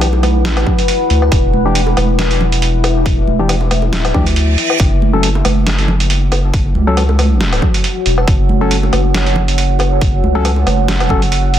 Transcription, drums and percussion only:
0.01 closed hi-hat, low woodblock
0.13 high bongo
0.23 closed hi-hat, high conga, low woodblock
0.45 snare, closed hi-hat
0.57 closed hi-hat, low woodblock
0.67 kick, low conga
0.79 closed hi-hat
0.88 closed hi-hat
1.10 closed hi-hat
1.22 low woodblock
1.32 kick, closed hi-hat
1.53 high conga
1.75 closed hi-hat
1.87 high bongo
1.97 closed hi-hat, high conga, low woodblock
2.19 snare, closed hi-hat
2.31 closed hi-hat
2.41 low conga
2.52 closed hi-hat
2.62 closed hi-hat
2.84 closed hi-hat, high bongo, low woodblock
3.06 kick, closed hi-hat
3.27 high conga
3.49 closed hi-hat, low woodblock
3.61 high bongo
3.71 closed hi-hat, high conga, low woodblock
3.82 high bongo
3.93 snare, closed hi-hat
4.05 closed hi-hat, low woodblock
4.14 kick, low conga
4.26 closed hi-hat
4.36 closed hi-hat
4.58 closed hi-hat
4.70 low woodblock
4.80 kick, closed hi-hat
5.02 high conga
5.23 closed hi-hat
5.35 high bongo
5.45 closed hi-hat, high conga, low woodblock
5.67 snare, closed hi-hat
5.79 closed hi-hat
5.88 low conga
6.00 closed hi-hat
6.10 closed hi-hat
6.32 closed hi-hat, high bongo, low woodblock
6.54 kick, closed hi-hat
6.75 high conga
6.97 closed hi-hat, low woodblock
7.09 high bongo
7.19 closed hi-hat, high conga, low woodblock
7.41 snare, closed hi-hat
7.53 closed hi-hat, low woodblock
7.62 kick, low conga
7.74 closed hi-hat
7.84 closed hi-hat
8.06 closed hi-hat
8.18 low woodblock
8.28 kick, closed hi-hat
8.49 high conga
8.71 closed hi-hat
8.83 high bongo
8.93 closed hi-hat, high conga, low woodblock
9.14 snare, closed hi-hat
9.27 closed hi-hat
9.36 low conga
9.48 closed hi-hat
9.58 closed hi-hat
9.79 closed hi-hat, high bongo, low woodblock
10.01 kick, closed hi-hat
10.24 high conga
10.45 closed hi-hat, low woodblock
10.56 high bongo
10.67 closed hi-hat, high conga, low woodblock
10.88 snare, closed hi-hat
11.00 closed hi-hat, low woodblock
11.09 kick, low conga
11.22 closed hi-hat
11.32 closed hi-hat
11.54 closed hi-hat

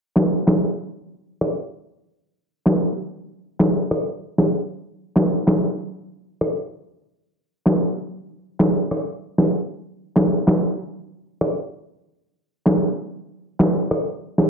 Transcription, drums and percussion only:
0.16 snare, clap
0.47 snare, clap
1.41 cross-stick
2.66 snare, clap
3.60 snare, clap
3.91 cross-stick
4.38 snare
5.16 snare, clap
5.47 snare, clap
6.41 cross-stick
7.66 snare, clap
8.60 snare, clap
8.91 cross-stick
9.38 snare
10.16 snare, clap
10.47 snare, clap
11.41 cross-stick
12.66 snare, clap
13.60 snare, clap
13.91 cross-stick
14.38 snare

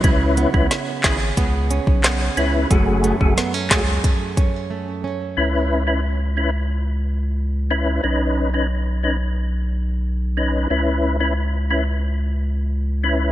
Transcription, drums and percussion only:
0.04 kick, closed hi-hat
0.37 closed hi-hat
0.54 kick
0.71 snare, closed hi-hat
1.04 kick, snare, clap, closed hi-hat
1.37 kick, closed hi-hat
1.71 closed hi-hat
1.87 kick
2.04 cross-stick, snare, clap, closed hi-hat
2.37 closed hi-hat
2.71 kick, closed hi-hat
3.04 closed hi-hat
3.21 kick
3.38 snare, closed hi-hat
3.71 kick, snare, clap, closed hi-hat
4.04 kick, closed hi-hat
4.37 kick, closed hi-hat

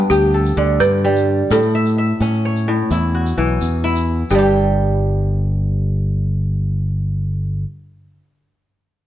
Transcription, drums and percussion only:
0.11 shaker
0.46 shaker
0.81 shaker
1.16 shaker
1.51 shaker
1.63 shaker
1.86 shaker
2.21 shaker
2.34 shaker
2.56 shaker
2.91 shaker
3.26 shaker
3.61 shaker
3.85 shaker
3.96 shaker
4.30 shaker

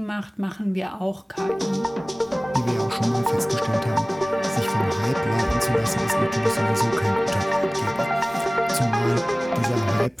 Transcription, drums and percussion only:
1.37 shaker
1.60 mid tom, shaker
1.73 shaker
1.84 shaker
1.96 mid tom
2.09 shaker
2.20 shaker
2.31 mid tom, shaker
2.55 shaker
2.67 mid tom, shaker
2.79 shaker
3.03 mid tom, shaker
3.14 shaker
3.27 shaker
3.38 mid tom
3.50 shaker
3.62 shaker
3.73 mid tom, shaker
3.97 shaker
4.09 mid tom, shaker
4.21 shaker
4.44 mid tom, shaker
4.56 shaker
4.68 shaker
4.80 mid tom
4.92 shaker
5.03 shaker
5.15 mid tom, shaker
5.39 shaker
5.51 mid tom, shaker
5.63 shaker
5.85 mid tom, shaker
5.98 shaker
6.09 shaker
6.21 mid tom
6.33 shaker
6.45 shaker
6.56 mid tom, shaker
6.81 shaker
6.92 mid tom, shaker
7.04 shaker
7.27 mid tom, shaker
7.40 shaker
7.52 shaker
7.63 mid tom
7.75 shaker
7.87 shaker
7.99 mid tom, shaker
8.22 shaker
8.34 mid tom, shaker
8.46 shaker
8.69 mid tom, shaker
8.81 shaker
8.94 shaker
9.17 mid tom, shaker
9.28 shaker
9.40 shaker
9.52 mid tom
9.64 shaker
9.76 shaker
9.88 mid tom, shaker

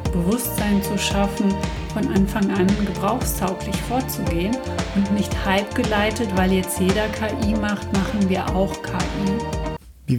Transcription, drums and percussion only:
0.05 kick, closed hi-hat
0.32 closed hi-hat
0.45 closed hi-hat
0.58 kick, snare, closed hi-hat
0.84 closed hi-hat
0.98 closed hi-hat
1.11 kick, closed hi-hat
1.24 closed hi-hat
1.37 closed hi-hat
1.50 closed hi-hat
1.63 kick, snare, closed hi-hat
1.76 kick
1.90 closed hi-hat
2.03 closed hi-hat
2.16 kick, closed hi-hat
2.42 closed hi-hat
2.55 closed hi-hat
2.69 kick, snare, closed hi-hat
2.95 closed hi-hat
3.08 closed hi-hat
3.21 kick, closed hi-hat
3.34 closed hi-hat
3.48 closed hi-hat
3.61 closed hi-hat
3.74 kick, snare, closed hi-hat
4.00 closed hi-hat
4.13 closed hi-hat
4.27 kick, closed hi-hat
4.53 closed hi-hat
4.66 closed hi-hat
4.79 kick, snare, clap, closed hi-hat
5.05 closed hi-hat
5.19 closed hi-hat
5.32 kick, closed hi-hat
5.45 closed hi-hat
5.58 closed hi-hat
5.71 closed hi-hat
5.84 kick, snare, clap, closed hi-hat
5.97 kick
6.11 closed hi-hat
6.24 closed hi-hat
6.37 kick, closed hi-hat
6.63 closed hi-hat
6.76 closed hi-hat
6.90 kick, snare, clap, closed hi-hat
7.16 closed hi-hat
7.29 closed hi-hat
7.42 kick, closed hi-hat
7.55 closed hi-hat
7.69 closed hi-hat
7.82 closed hi-hat
7.95 kick, snare, clap, closed hi-hat
8.21 closed hi-hat
8.35 closed hi-hat
8.47 kick, closed hi-hat
8.74 closed hi-hat
8.87 closed hi-hat
9.00 kick, snare, clap, closed hi-hat
9.27 closed hi-hat
9.40 closed hi-hat
9.53 kick, closed hi-hat
9.66 closed hi-hat

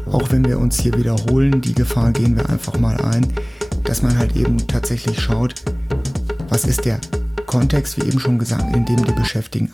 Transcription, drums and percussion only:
0.20 cross-stick, high conga
0.30 kick
0.44 cross-stick
0.79 kick, closed hi-hat, high conga
0.93 cross-stick
1.17 closed hi-hat, high conga
1.28 kick, cross-stick, closed hi-hat
1.52 cross-stick
1.66 closed hi-hat
1.76 kick, closed hi-hat, high conga
1.91 cross-stick
2.01 high conga, low conga
2.15 cross-stick, closed hi-hat, low conga
2.25 kick, closed hi-hat
2.39 cross-stick
2.50 high conga
2.64 closed hi-hat
2.74 kick, cross-stick, closed hi-hat, high conga, low conga
2.99 cross-stick
3.12 closed hi-hat, high conga
3.23 kick, closed hi-hat
3.37 cross-stick
3.61 cross-stick, closed hi-hat
3.72 kick, closed hi-hat, high conga
3.85 cross-stick
4.10 closed hi-hat, high conga
4.20 kick, cross-stick, closed hi-hat
4.45 cross-stick
4.59 closed hi-hat
4.69 kick, closed hi-hat, high conga
4.83 cross-stick
5.07 cross-stick, closed hi-hat, high conga
5.18 kick, closed hi-hat
5.32 cross-stick
5.56 closed hi-hat
5.67 kick, cross-stick, closed hi-hat, high conga
5.90 cross-stick, high conga, low conga
6.05 closed hi-hat, low conga
6.15 kick, closed hi-hat
6.30 cross-stick
6.40 high conga
6.54 cross-stick, closed hi-hat
6.64 kick, closed hi-hat, high conga, low conga
6.78 cross-stick
7.02 closed hi-hat, high conga
7.13 kick, cross-stick, closed hi-hat
7.38 cross-stick
7.52 closed hi-hat
7.61 kick, closed hi-hat, high conga, low conga
7.76 cross-stick
8.00 cross-stick, closed hi-hat, high conga
8.11 closed hi-hat
8.25 cross-stick
8.49 closed hi-hat
8.59 kick, closed hi-hat, high conga
8.74 cross-stick
8.98 closed hi-hat, high conga
9.08 kick, cross-stick, closed hi-hat

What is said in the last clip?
auch wenn wir uns hier wiederholen, die Gefahr gehen wir einfach mal ein, dass man halt eben tatsächlich schaut, was ist der Kontext, wie eben schon gesagt, in dem die Beschäftigten